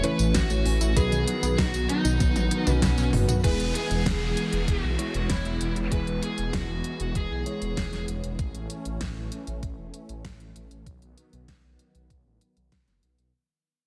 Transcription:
Already playing: E3 A3 C#4
0.04 C#3 E3 A3 C#4 E4 B4 C#5, closed hi-hat
0.19 A1, closed hi-hat, tambourine
0.34 A1 E3 F#4, kick, snare, closed hi-hat, tambourine
0.50 A1 A3, closed hi-hat, tambourine
0.65 A1 C#4, open hi-hat
0.81 A1 E4, closed hi-hat, tambourine
0.96 B1 D#3 F#3 B3 D#4 F#4 G#4 B4, kick, closed hi-hat, tambourine
1.12 B1 D#3, closed hi-hat, tambourine
1.27 F#3, closed hi-hat
1.43 B1 B3, closed hi-hat, tambourine
1.58 B1 D#4 F#4, kick, snare, closed hi-hat, tambourine
1.74 B1, closed hi-hat, tambourine
1.89 D#4 F#4, closed hi-hat
2.05 B1 D#4, closed hi-hat, tambourine
2.20 B1 B3, kick, closed hi-hat, high tom, tambourine
2.36 A1 F#3, closed hi-hat, high tom, tambourine
2.51 D#3, closed hi-hat
2.67 B1 F#3 B3 D#4 F#4 B4, closed hi-hat, mid tom, tambourine
2.71 C#4
2.82 B1 F#3, kick, snare, closed hi-hat, mid tom, tambourine
2.98 B1 B3, snare, closed hi-hat, tambourine
3.13 F#1 D#4, mid tom, open hi-hat
3.28 B1 F#4, closed hi-hat, mid tom, tambourine
3.44 E1 E3 G#3 B3 E4 G#4 B4, kick, closed hi-hat, downlifter
3.60 E1, closed hi-hat
3.75 G#4, closed hi-hat
3.91 E1, closed hi-hat
4.06 E1, kick, snare, closed hi-hat
4.22 E1
4.37 closed hi-hat
4.53 E1, closed hi-hat
4.68 E1 F#4, kick, closed hi-hat
4.84 B1
4.99 E3 G#3 B3 E4 C#5, closed hi-hat
5.14 E1, closed hi-hat
5.30 E1 E4, kick, snare, closed hi-hat
5.45 E1, closed hi-hat
5.61 E1, closed hi-hat
5.76 E1, closed hi-hat
5.92 E1 E3 G#3 B3 E4 G#4 B4, kick, closed hi-hat
6.07 E1, closed hi-hat
6.23 G#4, closed hi-hat
6.38 E1, closed hi-hat
6.53 E1 F#4, kick, snare, closed hi-hat
6.69 E1
6.84 closed hi-hat
7.00 E1, closed hi-hat
7.15 E1 G#4, kick, closed hi-hat
7.31 B1
7.46 E3 G#3 B3 E4 C#5, closed hi-hat
7.62 E1, closed hi-hat
7.77 E1, kick, snare, closed hi-hat
7.93 E1, snare, closed hi-hat
8.08 E1, closed hi-hat
8.24 E1, closed hi-hat
8.39 A1 E3 A3 C#4, kick, closed hi-hat
8.55 A1, closed hi-hat
8.70 closed hi-hat
8.85 A1, closed hi-hat
9.01 A1, kick, snare, closed hi-hat
9.16 A1
9.32 closed hi-hat
9.47 A1, closed hi-hat
9.63 A1, kick, closed hi-hat
9.78 E1
9.94 closed hi-hat
10.09 A1, closed hi-hat
10.25 A1, kick, snare, closed hi-hat
10.40 A1, closed hi-hat
10.56 A1, closed hi-hat
10.71 A1, closed hi-hat
10.86 B1 D#3 F#3 B3, kick, closed hi-hat
11.02 B1, closed hi-hat
11.18 closed hi-hat
11.33 B1, closed hi-hat
11.48 B1, kick, snare, closed hi-hat
11.64 B1
11.79 closed hi-hat
11.95 B1, closed hi-hat
12.10 B1, kick, closed hi-hat
12.26 A1
12.41 closed hi-hat
12.57 B1, closed hi-hat
12.72 B1, kick, snare, closed hi-hat
12.88 F#1, snare, closed hi-hat
13.03 B1, closed hi-hat
13.18 B1, closed hi-hat

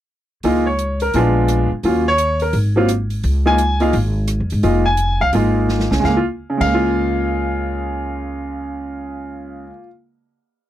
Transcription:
0.43 C#2 G#3 A#3 D#4 F4, open hi-hat
0.66 C#5
0.79 closed hi-hat
1.00 A#4, open hi-hat
1.13 A#1 G#3 B3 D4 F4, open hi-hat
1.48 cross-stick, closed hi-hat
1.71 muted upright bass stroke
1.83 D#2 F#3 A#3 C#4 F4, open hi-hat
2.08 C#5
2.18 closed hi-hat
2.40 A#4, open hi-hat
2.53 G#1, open hi-hat
2.76 F#3 A#3 C4 F4
2.89 cross-stick, closed hi-hat
3.10 open hi-hat
3.23 C#2, open hi-hat
3.46 G#3 A#3 D#4 F4 G#5
3.58 closed hi-hat
3.80 G#3 A#3 D#4 F4 F5, open hi-hat
3.93 G#1, open hi-hat
4.27 cross-stick, closed hi-hat
4.40 F2
4.50 G#2, open hi-hat
4.63 F1 G#3 A#3 D#4 F4, open hi-hat
4.85 G#5
4.97 closed hi-hat
5.20 C2 F5
5.33 G#1 G#3 A#3 D#4 F4, open hi-hat
5.69 snare
5.80 snare
5.91 C2 C#3, snare
6.00 C#2 G#3, kick
6.04 A#3 F5, snare
6.17 F4
6.50 C#3
6.58 C#2 G#3 F5, kick, crash
6.66 A#3
6.74 F4

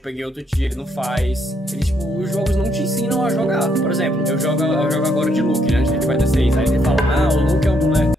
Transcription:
0.53 C3 D#3 G3 D5, kick, shaker
0.71 shaker
1.04 shaker
1.17 kick, shaker
1.36 shaker
1.68 shaker
1.82 kick, shaker
2.00 shaker
2.32 shaker
2.46 kick, shaker
2.65 shaker
2.97 shaker
3.11 C4, shaker
3.29 shaker
3.43 G4
3.62 shaker
3.75 C4, shaker
3.94 shaker
4.26 shaker
4.40 shaker
4.58 D#4, shaker
4.72 C5
4.91 shaker
5.05 shaker
5.23 D#4, shaker
5.37 A#3
5.55 shaker
5.69 C2 C3 D#3 C4 D5, kick, shaker
5.87 low conga, shaker
6.01 G4, high conga, shaker
6.19 C2, shaker
6.34 C4, kick, shaker
6.52 high bongo, shaker
6.66 C2, shaker
6.84 low conga, shaker
6.98 kick, cross-stick, shaker
7.16 C2 D#4, shaker
7.31 C5, shaker
7.49 shaker
7.63 C2, kick, shaker
7.81 D#4, high conga, shaker
7.95 A#1 A#3, shaker

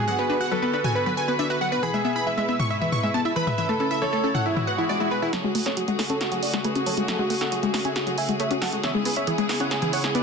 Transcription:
Already playing: D3 B3 F#4 G#4
0.08 F#3 B4 F#5
0.19 B3 B4
0.30 D4 B4
0.41 F#4 F#5
0.51 F#3 A4 B4
0.62 B3 B4
0.73 D4 B4
0.84 F#4 G#5, mid tom
0.95 B4
1.06 F#3 B4
1.17 G#5
1.28 B3 B4
1.39 D4 E5
1.50 F#4 B4
1.61 F#3 F#5
1.72 B3 B4
1.83 B2 E3 G#3 E4 G#4 B5
1.94 G#3 E5
2.05 B3 E5
2.16 E4 B5
2.27 E3 E5
2.38 G#3 E5
2.48 B3 E5
2.59 E4 C#6, mid tom
2.70 E5
2.81 E3 E5
2.92 C#6, mid tom
3.03 G#3 E5
3.14 B3 A5
3.25 E4 E5
3.36 E3 B4 B5
3.47 G#3 E5, mid tom
3.58 C#3 E3 A3 A4 E5
3.69 A3 A4
3.80 C#4 A4
3.91 E4 E5
4.02 E3 A4 C#5
4.13 A3 A4
4.24 C#4 A4
4.35 E4 F#5, mid tom
4.45 B2 G#3 E4 G#4, swell
4.56 E3 E4, mid tom
4.67 B4 F#5
4.78 E3 E4
4.89 G#3 D5
5.00 G#3 E4
5.11 G#3 B4
5.22 E4 G#4
5.33 C#3 F#3 A3 F#4 G#4 A4 C#5, snare, closed hi-hat
5.44 G#3 F#4
5.55 A3 F#4, open hi-hat
5.66 C#4 A4 C#5, snare, closed hi-hat
5.77 F#3 F#4, closed hi-hat
5.88 G#3 F#4, closed hi-hat
5.99 A3 F#4, snare, open hi-hat
6.10 C#4 A4 C#5, closed hi-hat
6.21 F#4, snare, closed hi-hat
6.32 F#3 F#4, closed hi-hat
6.43 F#4 D5, open hi-hat
6.54 G#3 F#4, snare
6.65 A3 G#4 B4, closed hi-hat
6.75 C#4 F#4, closed hi-hat
6.86 F#3 A4 C#5, open hi-hat
6.97 G#3 F#4, closed hi-hat
7.08 F#3 A4 F#5, snare, closed hi-hat
7.19 G#3 F#4
7.30 A3 F#4, open hi-hat
7.41 C#4 A4 F#5, snare, closed hi-hat
7.52 F#3 F#4, closed hi-hat
7.63 G#3 F#4, closed hi-hat
7.74 A3 F#4, snare, open hi-hat
7.85 C#4 E5 G#5, closed hi-hat
7.96 F#4, snare, closed hi-hat
8.07 F#3 F#4, closed hi-hat
8.18 E5 G#5, open hi-hat
8.29 G#3 F#4, closed hi-hat
8.40 A3 C#5 E5, closed hi-hat
8.51 C#4 F#4, closed hi-hat
8.62 F#3 A4 F#5, snare, open hi-hat
8.73 G#3 F#4, closed hi-hat
8.83 C#3 E3 B3 E4 C#5 E5, snare, closed hi-hat
8.94 G#3 G#4
9.05 B3 G#4, open hi-hat
9.16 C#4 C#5 E5, closed hi-hat
9.27 E3 G#4, closed hi-hat
9.38 G#3 G#4, closed hi-hat
9.49 B3 G#4, snare, open hi-hat
9.60 C#4 C#5 F#5, closed hi-hat
9.71 G#4, snare, closed hi-hat
9.82 E3 G#4, closed hi-hat
9.93 C#5 F#5, open hi-hat
10.04 G#3 G#4, snare
10.15 B3 B4 D5, closed hi-hat

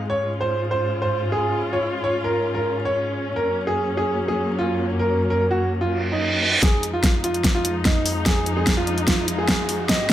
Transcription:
Already playing: G#3
0.10 G#2 C#4 F4 C#5
0.41 C5
0.71 C5
1.02 C5
1.32 G#4
1.73 C#5
2.04 C#5
2.24 A#4
2.54 A#4
2.85 C#5
3.36 F#2 F#3 A#3 A#4
3.67 G#4
3.97 G#4
4.28 G#4
4.59 F4
4.99 A#4
5.30 A#4
5.51 F#4
5.81 F4, reverse cymbal
6.12 D#4
6.63 F2 F3 G#3 D#4 G#4, kick, snare, closed hi-hat, riser
6.83 closed hi-hat
6.94 F4
7.04 kick, snare, closed hi-hat
7.24 F4, closed hi-hat
7.34 closed hi-hat
7.44 kick, snare, closed hi-hat
7.55 F4
7.65 closed hi-hat
7.85 D#4, kick, snare, closed hi-hat
8.06 open hi-hat
8.26 G#4, kick, snare, closed hi-hat
8.46 closed hi-hat
8.57 G#4
8.67 kick, snare, closed hi-hat
8.77 F4
8.87 closed hi-hat
8.98 closed hi-hat
9.07 F4, kick, snare, closed hi-hat
9.28 closed hi-hat
9.38 G#4
9.48 kick, snare, closed hi-hat
9.69 open hi-hat
9.89 G#2 C4 D#5, kick, snare, closed hi-hat

